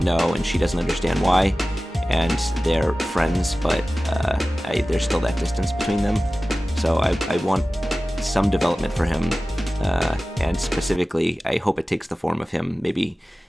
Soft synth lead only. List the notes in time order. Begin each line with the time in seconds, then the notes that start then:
1.95 F5
2.12 G#5
2.65 A#5
3.17 F5
4.75 D5
4.93 D5
5.28 F5
7.56 D5
7.74 D#5
8.26 F5
8.79 C5